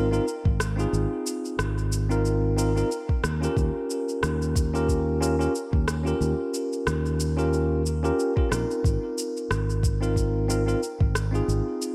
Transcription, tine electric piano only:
0.11 0.25 C4 medium
0.11 0.25 D#4 medium
0.11 0.25 F4 medium
0.11 0.26 A#4 medium
0.76 2.05 C4 medium
0.76 2.05 D#4 medium
0.76 2.06 F4 medium
0.80 2.07 G#4 medium
2.09 2.54 C4 medium
2.09 2.54 D#4 medium
2.09 2.55 F4 medium
2.09 2.55 A#4 medium
2.57 2.71 C4 medium
2.57 2.72 D#4 medium
2.57 2.72 F4 medium
2.57 2.72 A#4 medium
2.76 2.89 C4 medium
2.76 2.89 D#4 medium
2.76 2.89 F4 medium
2.76 2.90 A#4 medium
3.41 4.69 C#4 medium
3.41 4.70 F4 medium
3.41 4.70 G4 medium
3.45 4.71 A#4 medium
4.74 5.18 C#4 medium
4.74 5.18 F4 medium
4.74 5.19 G4 medium
4.74 5.19 A#4 loud
5.21 5.35 C#4 medium
5.21 5.35 F4 medium
5.21 5.36 G4 medium
5.21 5.36 A#4 medium
5.39 5.52 C#4 medium
5.39 5.52 F4 medium
5.39 5.53 G4 medium
5.39 5.53 A#4 medium
6.04 7.32 C#4 medium
6.04 7.33 F4 medium
6.04 7.34 G4 medium
6.08 7.34 A#4 medium
7.37 7.81 C#4 medium
7.37 7.82 F4 medium
7.37 7.82 G4 medium
7.37 7.82 A#4 medium
8.03 8.32 C#4 medium
8.03 8.32 F4 medium
8.03 8.33 G4 medium
8.03 8.33 A#4 loud
8.36 8.47 C#4 medium
8.36 8.48 F4 medium
8.36 8.48 G4 medium
8.36 8.49 A#4 medium
8.49 9.96 C4 medium
8.49 9.97 D#4 medium
8.49 9.98 F4 medium
8.53 9.98 A#4 medium
10.01 10.45 C4 medium
10.01 10.46 D#4 medium
10.01 10.46 F4 medium
10.01 10.46 A#4 medium
10.48 10.63 C4 medium
10.48 10.63 D#4 medium
10.48 10.64 F4 medium
10.48 10.64 A#4 medium
10.66 10.80 C4 medium
10.66 10.80 D#4 medium
10.66 10.80 F4 medium
10.66 10.80 A#4 medium
11.31 11.95 C4 medium
11.31 11.95 D#4 medium
11.31 11.95 F4 medium
11.35 11.95 G#4 medium

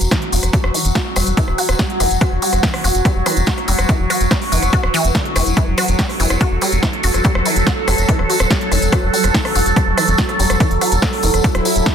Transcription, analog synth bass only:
0.01 0.07 E1 medium
0.32 0.39 E1 medium
0.43 0.49 E1 medium
0.64 0.70 E1 medium
0.85 0.91 E1 medium
1.16 1.22 E1 medium
1.27 1.33 E1 medium
1.48 1.54 D1 medium
1.69 1.75 D1 medium
2.00 2.06 E1 medium
2.11 2.17 E1 medium
2.32 2.38 E1 medium
2.53 2.59 E1 medium
2.84 2.90 E1 medium
2.95 3.01 E1 medium
3.16 3.22 E1 medium
3.37 3.43 E1 medium
3.68 3.74 E1 medium
3.79 3.85 E1 medium
4.00 4.06 E1 medium
4.21 4.27 E1 medium
4.52 4.58 E1 medium
4.62 4.69 E1 medium
4.83 4.90 D1 medium
5.04 5.11 E1 medium
5.36 5.42 E1 loud
5.46 5.53 E1 medium
5.67 5.74 E1 medium
5.88 5.95 E1 medium
6.20 6.26 E1 medium
6.30 6.36 E1 medium
6.51 6.57 E1 medium
6.72 6.78 E1 medium
7.04 7.10 E1 loud
7.14 7.20 E1 medium
7.35 7.41 E1 medium
7.56 7.62 E1 medium
7.88 7.94 E1 medium
7.98 8.04 E1 medium
8.19 8.25 D1 medium
8.40 8.46 D1 medium
8.72 8.78 E1 medium
8.82 8.88 E1 medium
9.03 9.09 E1 medium
9.24 9.30 E1 medium
9.56 9.62 E1 medium
9.66 9.72 E1 medium
9.87 9.93 E1 medium
10.08 10.14 E1 medium
10.39 10.46 E1 loud
10.50 10.56 E1 medium
10.71 10.77 E1 medium
10.92 10.98 E1 medium
11.23 11.29 E1 medium
11.34 11.40 E1 medium
11.55 11.61 D1 medium
11.76 11.82 D1 medium

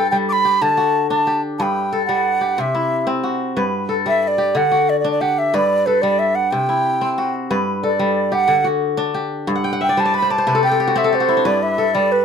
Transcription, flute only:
0.11 0.17 G5 medium
0.29 0.63 B5 loud
0.29 0.33 D6 medium
0.62 1.10 A5 medium
1.10 1.41 A5 medium
1.59 2.05 G5 medium
1.59 1.63 A5 medium
2.06 2.57 F#5 medium
2.57 3.07 E5 medium
2.57 2.62 F#5 medium
4.08 4.23 E5 medium
4.23 4.29 E5 medium
4.28 4.58 D5 medium
4.57 4.91 F#5 medium
4.90 4.99 D5 medium
5.00 5.10 D5 medium
5.11 5.23 D5 medium
5.21 5.40 F#5 medium
5.38 5.56 E5 medium
5.55 5.88 D5 medium
5.86 6.03 B4 medium
6.02 6.21 D5 medium
6.19 6.37 E5 medium
6.35 6.53 F#5 medium
6.51 7.34 G5 medium
7.83 8.35 D5 medium
8.33 8.66 F#5 loud
9.83 10.02 G5 medium
10.00 10.15 A5 medium
10.17 10.33 B5 medium
10.31 10.64 A5 medium
10.64 10.99 G5 medium
10.98 11.16 E5 medium
11.15 11.48 C5 medium
11.47 11.64 D5 medium
11.63 11.96 E5 medium
11.94 12.13 D5 medium
12.12 12.24 B4 medium

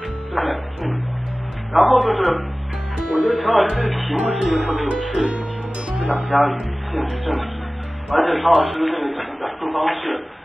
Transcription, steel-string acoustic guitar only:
0.00 2.72 A4 medium
0.05 0.73 A2 medium
0.05 2.00 C#4 soft
0.77 1.46 E3 medium
1.26 2.97 G3 soft
1.52 2.20 E2 medium
2.01 2.95 C#4 soft
2.25 2.92 E3 medium
2.73 2.97 G4 medium
2.97 3.65 E2 medium
2.97 3.69 E4 medium
3.70 4.38 G#3 medium
3.70 3.86 G#4 medium
4.19 4.41 G4 medium
4.42 5.11 E2 medium
4.42 4.90 G#4 loud
4.91 5.14 B4 medium
5.14 5.83 G#3 medium
5.14 5.87 A#4 loud
5.62 5.74 B3 soft
5.74 5.88 D4 soft
5.87 6.56 E2 medium
5.87 6.07 G4 medium
6.07 7.34 G#4 medium
6.60 7.29 G#3 medium
7.10 8.74 B3 soft
7.33 8.02 E2 medium
7.83 8.74 D4 soft
8.08 8.74 G#3 medium
8.55 8.74 G4 medium

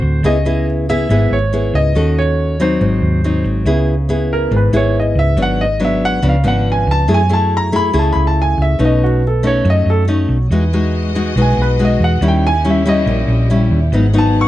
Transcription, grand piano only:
0.00 0.27 C5 medium
0.26 0.65 D#5 medium
0.90 1.33 E5 medium
1.33 1.76 C#5 medium
1.75 2.18 D#5 medium
2.19 2.61 C#5 medium
2.62 3.42 C5 medium
4.33 4.52 A#4 medium
4.56 4.75 B4 medium
4.76 4.95 C#5 medium
5.00 5.18 D#5 medium
5.19 5.38 E5 medium
5.42 5.61 F#5 medium
5.61 5.81 D#5 medium
5.85 6.03 E5 medium
6.05 6.24 F#5 medium
6.29 6.46 F5 medium
6.48 6.67 F#5 medium
6.72 6.89 G#5 medium
6.91 7.10 A5 medium
7.14 7.32 G#5 medium
7.33 7.52 A5 medium
7.57 7.75 A#5 medium
7.76 7.95 B5 medium
7.99 8.10 A5 medium
8.13 8.24 B5 medium
8.27 8.38 A5 medium
8.42 8.60 G#5 medium
8.62 8.81 E5 medium
8.85 9.03 D#5 medium
9.04 9.23 F#4 soft
9.27 9.45 A4 medium
9.47 9.66 C#5 medium
9.70 9.88 D#5 medium
9.90 10.02 A4 medium
11.42 11.59 G#5 medium
11.62 11.80 B4 medium
11.85 12.02 D#5 medium
12.04 12.23 F#5 medium
12.28 12.45 G5 medium
12.47 12.65 G#5 medium
12.70 12.88 E5 medium
12.89 13.47 D#5 medium
14.18 14.37 A5 medium
14.41 14.47 C#6 medium

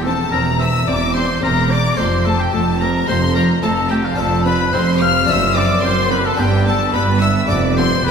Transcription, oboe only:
0.03 0.31 A4 medium
0.31 0.44 A#4 medium
0.59 0.86 E5 loud
0.87 1.00 D5 loud
1.14 1.41 C5 medium
1.43 1.72 A#4 loud
1.71 1.99 D5 loud
1.98 2.26 C5 medium
2.25 2.41 A4 medium
2.39 2.53 G4 medium
2.53 2.65 A4 medium
2.82 3.08 A#4 loud
3.08 3.21 C5 loud
3.36 3.48 A#4 medium
3.63 3.90 A4 loud
3.91 4.06 G4 loud
4.05 4.18 F4 medium
4.19 4.45 A4 loud
4.46 4.75 B4 loud
4.73 5.01 C5 loud
5.01 5.30 F5 loud
5.29 5.58 E5 loud
5.57 5.84 D5 loud
5.85 6.13 C5 loud
6.12 6.27 B4 loud
6.26 6.41 A4 loud
6.39 6.67 G4 loud
6.68 6.96 A4 loud
6.94 7.21 B4 loud
7.22 7.48 E5 loud
7.49 7.75 D5 medium
7.76 8.05 C5 loud
8.04 8.11 B4 loud

